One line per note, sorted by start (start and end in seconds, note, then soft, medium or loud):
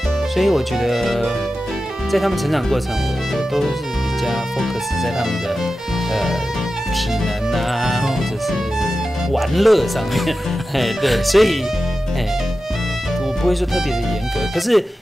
0.03 0.81 D2 medium
0.03 0.24 D3 medium
0.03 0.24 A3 medium
0.03 0.24 C4 medium
0.03 0.24 F#4 medium
0.03 0.21 A4 medium
0.03 0.24 A4 medium
0.03 0.26 D5 medium
0.23 0.55 A4 medium
0.23 0.56 C5 medium
0.37 0.47 D3 medium
0.37 0.47 A3 medium
0.37 0.47 C4 medium
0.37 0.48 F#4 medium
0.37 0.48 A4 medium
0.69 0.80 D3 medium
0.69 0.80 A3 medium
0.69 0.80 C4 medium
0.69 0.80 F#4 medium
0.69 0.80 A4 medium
0.69 0.87 D5 medium
0.69 0.88 F#5 medium
0.89 1.01 C5 medium
0.89 1.02 E5 medium
1.01 1.79 G1 medium
1.01 1.21 G3 medium
1.01 1.21 B3 medium
1.01 1.22 E4 medium
1.01 1.22 G4 medium
1.01 1.08 B4 medium
1.05 1.13 E5 medium
1.23 1.52 B4 medium
1.23 1.53 D5 medium
1.34 1.45 G3 medium
1.34 1.45 B3 medium
1.34 1.45 E4 medium
1.34 1.45 G4 medium
1.54 1.67 G4 medium
1.54 1.72 B4 medium
1.66 1.77 G3 medium
1.66 1.77 B3 medium
1.66 1.77 E4 medium
1.66 1.84 E4 medium
1.66 1.78 G4 medium
1.70 1.91 A4 medium
1.86 2.64 E4 medium
1.86 2.66 G4 medium
1.99 2.25 D2 medium
1.99 2.19 G3 medium
1.99 2.19 B3 medium
1.99 2.19 E4 medium
1.99 2.19 G4 medium
2.31 2.59 A1 medium
2.31 2.42 G3 medium
2.31 2.42 B3 medium
2.31 2.42 E4 medium
2.31 2.42 G4 medium
2.63 2.91 B1 medium
2.63 2.74 G3 medium
2.63 2.74 B3 medium
2.63 2.75 E4 medium
2.63 2.75 G4 medium
2.87 3.15 G5 medium
2.95 3.73 C2 medium
2.95 3.15 C3 medium
2.95 3.15 E3 medium
2.95 3.15 A3 medium
2.95 3.15 E4 medium
2.95 3.14 G4 medium
3.16 3.29 A3 soft
3.16 3.29 E4 soft
3.16 3.28 G4 medium
3.20 3.34 E5 medium
3.29 3.40 C3 medium
3.29 3.40 E3 medium
3.29 3.40 A3 medium
3.29 3.40 E4 medium
3.29 3.40 G4 medium
3.29 3.50 D5 medium
3.51 3.62 C5 medium
3.61 3.72 C3 medium
3.61 3.72 E3 medium
3.61 3.72 A3 medium
3.61 3.72 E4 medium
3.61 3.72 G4 medium
3.61 3.80 B4 medium
3.83 4.81 A#4 medium
3.93 4.71 C2 medium
3.93 4.12 C3 medium
3.93 4.12 G3 medium
3.93 4.12 A#3 medium
3.93 4.12 E4 medium
3.93 4.11 G4 medium
4.12 4.26 A#3 soft
4.12 4.26 E4 soft
4.12 4.25 G4 medium
4.26 4.37 C3 medium
4.26 4.37 G3 medium
4.26 4.37 A#3 medium
4.26 4.37 E4 medium
4.26 4.38 G4 medium
4.58 4.69 C3 medium
4.58 4.69 G3 medium
4.58 4.69 A#3 medium
4.58 4.70 E4 medium
4.58 4.70 G4 medium
4.80 5.11 A5 loud
4.90 5.69 F2 medium
4.90 5.10 F3 medium
4.90 5.10 C4 medium
4.90 5.10 D4 medium
4.90 5.09 A4 medium
5.10 5.23 C4 soft
5.10 5.24 D4 medium
5.10 5.23 A4 medium
5.10 5.26 F5 medium
5.24 5.34 F3 medium
5.24 5.35 C4 medium
5.24 5.35 D4 medium
5.24 5.35 A4 medium
5.24 5.47 E5 medium
5.45 5.57 D5 medium
5.56 5.67 F3 medium
5.56 5.67 C4 medium
5.56 5.67 D4 medium
5.56 5.67 A4 medium
5.56 5.75 C5 medium
5.78 6.78 A#4 loud
5.88 6.14 A#1 medium
5.88 6.07 D3 medium
5.88 6.07 F3 medium
5.88 6.08 A#3 medium
5.88 6.07 D4 medium
5.88 6.06 G#4 medium
6.07 6.20 A#3 soft
6.07 6.21 D4 soft
6.07 6.20 G#4 medium
6.21 6.49 C2 medium
6.21 6.32 D3 medium
6.21 6.32 F3 medium
6.21 6.32 A#3 medium
6.21 6.32 D4 medium
6.21 6.32 G#4 medium
6.54 6.81 A#1 medium
6.54 6.64 D3 medium
6.54 6.65 F3 medium
6.54 6.65 A#3 medium
6.54 6.65 D4 medium
6.54 6.65 G#4 medium
6.76 7.07 A5 medium
6.86 7.64 A1 medium
6.86 7.04 E3 medium
6.86 7.04 G3 medium
6.86 7.05 C4 medium
6.86 7.05 E4 medium
6.86 7.04 A4 medium
7.05 7.19 C4 soft
7.05 7.18 E4 soft
7.05 7.18 A4 medium
7.09 7.20 F5 medium
7.19 7.29 E3 medium
7.19 7.29 G3 medium
7.19 7.30 C4 medium
7.19 7.30 E4 medium
7.19 7.30 A4 medium
7.23 7.39 E5 medium
7.41 7.57 D5 medium
7.52 7.62 E3 medium
7.52 7.62 G3 medium
7.52 7.62 C4 medium
7.52 7.63 E4 medium
7.52 7.63 A4 medium
7.52 7.72 C5 medium
7.73 8.08 A5 medium
7.83 8.09 A1 medium
7.83 8.02 E3 medium
7.83 8.02 G3 medium
7.83 8.02 C#4 medium
7.83 8.02 E4 medium
7.83 8.02 A4 medium
8.03 8.15 C#4 soft
8.03 8.15 E4 medium
8.03 8.16 A4 medium
8.07 8.18 F5 medium
8.15 8.43 B1 medium
8.15 8.26 E3 medium
8.15 8.27 G3 medium
8.15 8.27 C#4 medium
8.15 8.27 E4 medium
8.15 8.27 A4 medium
8.21 8.29 E5 medium
8.38 8.54 D5 medium
8.48 8.76 C#2 medium
8.48 8.59 E3 medium
8.48 8.59 G3 medium
8.48 8.59 C#4 medium
8.48 8.59 E4 medium
8.48 8.60 A4 loud
8.52 8.70 C#5 medium
8.71 9.06 A5 medium
8.81 9.59 D2 medium
8.81 8.99 D3 medium
8.81 8.99 F3 medium
8.81 9.00 C4 medium
8.81 9.00 D4 medium
8.81 8.98 A4 medium
9.00 9.13 C4 soft
9.00 9.13 D4 medium
9.00 9.13 A4 medium
9.05 9.16 F5 medium
9.14 9.24 D3 medium
9.14 9.25 F3 medium
9.14 9.25 C4 medium
9.14 9.25 D4 medium
9.14 9.25 A4 medium
9.18 9.26 F5 medium
9.37 9.48 D5 medium
9.46 9.57 D3 medium
9.46 9.57 F3 medium
9.46 9.57 C4 medium
9.46 9.57 D4 medium
9.46 9.57 A4 medium
9.46 9.71 C5 medium
9.70 10.65 B4 medium
9.78 10.56 G1 medium
9.78 9.97 D3 medium
9.78 9.97 F3 medium
9.78 9.97 B3 medium
9.78 9.98 D4 medium
9.78 9.97 G4 medium
9.98 10.11 B3 soft
9.98 10.12 D4 soft
9.98 10.11 G4 medium
10.11 10.22 D3 medium
10.11 10.22 F3 medium
10.11 10.22 B3 medium
10.11 10.23 D4 medium
10.11 10.22 G4 medium
10.44 10.54 D3 medium
10.44 10.55 F3 medium
10.44 10.55 B3 medium
10.44 10.55 D4 medium
10.44 10.55 G4 medium
10.75 11.02 G1 medium
10.75 10.96 G3 medium
10.75 10.96 B3 medium
10.75 10.97 E4 medium
10.75 10.97 G4 medium
10.75 10.98 E5 medium
10.97 11.09 D5 medium
11.08 11.36 G1 medium
11.08 11.19 G3 medium
11.08 11.20 B3 medium
11.08 11.20 E4 medium
11.08 11.20 G4 medium
11.08 11.31 D5 medium
11.29 11.61 E5 medium
11.41 11.69 F#1 medium
11.41 11.52 G3 medium
11.41 11.52 B3 medium
11.41 11.52 E4 medium
11.41 11.53 G4 medium
11.63 11.92 D#5 medium
11.73 12.51 F1 medium
11.73 11.94 F3 medium
11.73 11.94 C4 medium
11.73 11.94 D#4 medium
11.73 11.95 A4 medium
12.06 12.17 F3 medium
12.06 12.17 C4 medium
12.06 12.18 D#4 medium
12.06 12.18 A4 medium
12.27 12.41 F5 medium
12.39 12.49 F3 medium
12.39 12.50 C4 medium
12.39 12.50 D#4 medium
12.39 12.50 A4 medium
12.39 12.58 D#5 medium
12.61 12.76 D#5 medium
12.70 12.97 A#1 medium
12.70 12.92 D3 medium
12.70 12.92 F3 medium
12.70 12.92 A#3 medium
12.70 12.92 D4 medium
12.70 12.92 A4 medium
12.75 13.09 E5 medium
13.03 13.31 A#1 medium
13.03 13.15 D3 medium
13.03 13.15 F3 medium
13.03 13.15 A#3 medium
13.03 13.15 D4 medium
13.03 13.15 A4 medium
13.07 13.38 D5 medium
13.35 13.64 A1 medium
13.35 13.47 D3 medium
13.35 13.47 F3 medium
13.35 13.48 A#3 medium
13.35 13.48 D4 medium
13.35 13.48 A4 medium
13.68 14.46 G1 medium
13.68 13.89 D3 medium
13.68 13.89 F3 medium
13.68 13.89 B3 medium
13.68 13.90 D4 medium
13.68 13.90 G4 medium
13.68 13.88 G5 loud
13.90 14.02 F5 medium
14.02 14.12 D3 medium
14.02 14.13 F3 medium
14.02 14.13 B3 medium
14.02 14.13 D4 medium
14.02 14.13 G4 medium
14.02 14.21 F5 medium
14.23 14.52 G5 medium
14.34 14.45 D3 medium
14.34 14.45 F3 medium
14.34 14.45 B3 medium
14.34 14.45 D4 medium
14.34 14.45 G4 medium
14.56 14.62 E5 medium